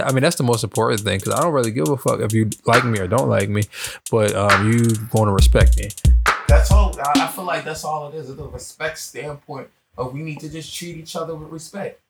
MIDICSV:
0, 0, Header, 1, 2, 480
1, 0, Start_track
1, 0, Tempo, 441176
1, 100, Time_signature, 4, 2, 24, 8
1, 10586, End_track
2, 0, Start_track
2, 0, Title_t, "Drums"
2, 100, Note_on_c, 9, 42, 71
2, 209, Note_off_c, 9, 42, 0
2, 341, Note_on_c, 9, 42, 72
2, 450, Note_off_c, 9, 42, 0
2, 581, Note_on_c, 9, 42, 73
2, 689, Note_off_c, 9, 42, 0
2, 820, Note_on_c, 9, 42, 80
2, 929, Note_off_c, 9, 42, 0
2, 1062, Note_on_c, 9, 42, 78
2, 1171, Note_off_c, 9, 42, 0
2, 1301, Note_on_c, 9, 42, 39
2, 1364, Note_off_c, 9, 42, 0
2, 1364, Note_on_c, 9, 42, 48
2, 1428, Note_off_c, 9, 42, 0
2, 1428, Note_on_c, 9, 42, 63
2, 1484, Note_off_c, 9, 42, 0
2, 1484, Note_on_c, 9, 42, 70
2, 1540, Note_off_c, 9, 42, 0
2, 1540, Note_on_c, 9, 42, 67
2, 1648, Note_off_c, 9, 42, 0
2, 1780, Note_on_c, 9, 42, 66
2, 1889, Note_off_c, 9, 42, 0
2, 2020, Note_on_c, 9, 42, 72
2, 2129, Note_off_c, 9, 42, 0
2, 2261, Note_on_c, 9, 42, 65
2, 2370, Note_off_c, 9, 42, 0
2, 2500, Note_on_c, 9, 42, 70
2, 2609, Note_off_c, 9, 42, 0
2, 2740, Note_on_c, 9, 42, 79
2, 2849, Note_off_c, 9, 42, 0
2, 2980, Note_on_c, 9, 39, 117
2, 2982, Note_on_c, 9, 42, 76
2, 3089, Note_off_c, 9, 39, 0
2, 3091, Note_off_c, 9, 42, 0
2, 3220, Note_on_c, 9, 42, 71
2, 3329, Note_off_c, 9, 42, 0
2, 3460, Note_on_c, 9, 42, 72
2, 3569, Note_off_c, 9, 42, 0
2, 3700, Note_on_c, 9, 42, 67
2, 3809, Note_off_c, 9, 42, 0
2, 3940, Note_on_c, 9, 42, 73
2, 4049, Note_off_c, 9, 42, 0
2, 4181, Note_on_c, 9, 42, 71
2, 4290, Note_off_c, 9, 42, 0
2, 4420, Note_on_c, 9, 42, 74
2, 4529, Note_off_c, 9, 42, 0
2, 4660, Note_on_c, 9, 42, 80
2, 4769, Note_off_c, 9, 42, 0
2, 4900, Note_on_c, 9, 39, 116
2, 4902, Note_on_c, 9, 42, 79
2, 5009, Note_off_c, 9, 39, 0
2, 5011, Note_off_c, 9, 42, 0
2, 5141, Note_on_c, 9, 42, 42
2, 5204, Note_off_c, 9, 42, 0
2, 5204, Note_on_c, 9, 42, 49
2, 5268, Note_off_c, 9, 42, 0
2, 5268, Note_on_c, 9, 42, 62
2, 5324, Note_off_c, 9, 42, 0
2, 5324, Note_on_c, 9, 42, 72
2, 5380, Note_off_c, 9, 42, 0
2, 5380, Note_on_c, 9, 42, 63
2, 5489, Note_off_c, 9, 42, 0
2, 5620, Note_on_c, 9, 42, 67
2, 5729, Note_off_c, 9, 42, 0
2, 5860, Note_on_c, 9, 42, 74
2, 5861, Note_on_c, 9, 36, 108
2, 5969, Note_off_c, 9, 36, 0
2, 5969, Note_off_c, 9, 42, 0
2, 6100, Note_on_c, 9, 36, 102
2, 6101, Note_on_c, 9, 42, 55
2, 6164, Note_off_c, 9, 42, 0
2, 6164, Note_on_c, 9, 42, 57
2, 6209, Note_off_c, 9, 36, 0
2, 6228, Note_off_c, 9, 42, 0
2, 6228, Note_on_c, 9, 42, 53
2, 6284, Note_off_c, 9, 42, 0
2, 6284, Note_on_c, 9, 42, 56
2, 6341, Note_off_c, 9, 42, 0
2, 6341, Note_on_c, 9, 42, 59
2, 6421, Note_off_c, 9, 42, 0
2, 6421, Note_on_c, 9, 42, 60
2, 6501, Note_off_c, 9, 42, 0
2, 6501, Note_on_c, 9, 42, 57
2, 6580, Note_off_c, 9, 42, 0
2, 6580, Note_on_c, 9, 42, 82
2, 6581, Note_on_c, 9, 36, 96
2, 6689, Note_off_c, 9, 36, 0
2, 6689, Note_off_c, 9, 42, 0
2, 6821, Note_on_c, 9, 39, 116
2, 6822, Note_on_c, 9, 42, 81
2, 6929, Note_off_c, 9, 39, 0
2, 6931, Note_off_c, 9, 42, 0
2, 7060, Note_on_c, 9, 36, 89
2, 7060, Note_on_c, 9, 42, 72
2, 7169, Note_off_c, 9, 36, 0
2, 7169, Note_off_c, 9, 42, 0
2, 7299, Note_on_c, 9, 42, 71
2, 7301, Note_on_c, 9, 36, 89
2, 7408, Note_off_c, 9, 42, 0
2, 7409, Note_off_c, 9, 36, 0
2, 7541, Note_on_c, 9, 42, 42
2, 7649, Note_off_c, 9, 42, 0
2, 7667, Note_on_c, 9, 42, 72
2, 7776, Note_off_c, 9, 42, 0
2, 7780, Note_on_c, 9, 38, 96
2, 7889, Note_off_c, 9, 38, 0
2, 10586, End_track
0, 0, End_of_file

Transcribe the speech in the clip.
I mean, that's the most important thing because I don't really give a fuck if you like me or don't like me, but um, you going to respect me. That's all. I feel like that's all it is. It's a respect standpoint of we need to just treat each other with respect.